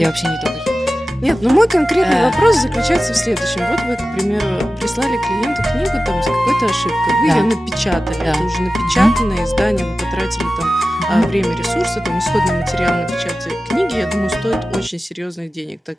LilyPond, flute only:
\new Staff \with { instrumentName = "Flute" } { \time 4/4 \key bes \minor \tempo 4 = 145 r1 | f''4 a''8 bes''8 a''8 f''8 ees''4 | des''8 f''4. r2 | bes''4 f''8 ees''8 f''8 a''8 c'''4 |
des'''8 bes''4. r2 | bes''4 c'''8 des'''8 c'''8 a''8 r4 | bes''4 des'''8 ees'''8 des'''8 bes''8 r4 | f''4 a''8 bes''8 \tuplet 3/2 { ees''8 ges''16 f''8.~ } f''8 des''8~ |
des''8 r8 f''8 ees''2 r8 | }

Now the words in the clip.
я вообще не то хочу. Нет, ну мой конкретный э... вопрос заключается в следующем. Вот вы, к примеру, прислали клиенту книгу там с какой-то ошибкой, вы да. ее напечатали, да. это уже напечатанное угу. издание, вы потратили там угу. время, ресурсы, там исходный материал на печати книги, я думаю, стоит очень серьезных денег, так